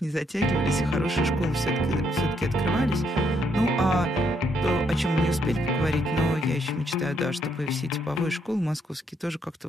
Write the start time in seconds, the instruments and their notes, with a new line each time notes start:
0.42 fingered electric bass G1, clean electric guitar C3 A#3 C4 F4 A4
0.54 reed electric piano G3 C4 F4 A#4, clean electric guitar C4 F4 A4
0.67 clean electric guitar D3 A#3 C4 F4 A4
0.79 fingered electric bass D2
0.93 clean electric guitar F3
1.04 clean electric guitar C4 F4 A4
1.16 fingered electric bass D2, clean electric guitar F3 A#3 C4 F4 A4, reed electric piano G3 C4 F4 A#4
1.41 fingered electric bass A#1, clean electric guitar D3
1.54 clean electric guitar C4 F4 A4
1.66 clean electric guitar C3 A#3 C4 F4 A4
1.79 fingered electric bass F1, reed electric piano G3 C4 F4 A#4
1.93 clean electric guitar D3
2.04 clean electric guitar C4 A4, muted clean electric guitar stroke
2.17 fingered electric bass G1, clean electric guitar F3 A#3 F4 A4
2.41 fingered electric bass G1, clean electric guitar A#2
2.54 reed electric piano G3 C4 F4 A#4, clean electric guitar C4 F4 A4
2.66 clean electric guitar D3 A#3 C4 F4 A4
2.79 fingered electric bass D2
2.92 clean electric guitar F3
3.04 clean electric guitar C4 F4 A4
3.16 fingered electric bass D2, clean electric guitar F3 A#3 C4 F4 A4, reed electric piano G3 C4 F4 A#4
3.42 fingered electric bass A#1, clean electric guitar D3
3.54 clean electric guitar C4 F4 A4
3.67 clean electric guitar C3 A#3 C4 F4 A4, reed electric piano A#5
3.79 fingered electric bass F1, reed electric piano G3 C4 F4 A#4
3.91 clean electric guitar D3, reed electric piano F5
4.04 clean electric guitar C4 F4 A4
4.16 fingered electric bass G1, clean electric guitar F3 A#3 C4 F4 A4, reed electric piano D5
4.42 fingered electric bass G1, clean electric guitar C3
4.55 clean electric guitar C4 F4 A4
4.67 clean electric guitar D3 C4 F4 A4
4.80 fingered electric bass D2
4.93 muted clean electric guitar stroke
5.04 clean electric guitar C4 F4 A4
5.17 fingered electric bass D2, clean electric guitar F3 A#3 C4 A4, muted clean electric guitar stroke
5.43 fingered electric bass A#1, clean electric guitar D3
5.56 clean electric guitar C4 F4
5.68 clean electric guitar C3 A#3 C4 F4 A4
5.80 fingered electric bass F1
5.93 clean electric guitar D3
6.05 clean electric guitar C4 F4 A4
6.17 fingered electric bass G1, clean electric guitar F3 A#3 C4 F4 A4
6.43 clean electric guitar C3
6.68 clean electric guitar D3
6.93 clean electric guitar F3
7.18 clean electric guitar F3
7.43 clean electric guitar D3
7.68 clean electric guitar C3
7.92 clean electric guitar D3
8.17 clean electric guitar F3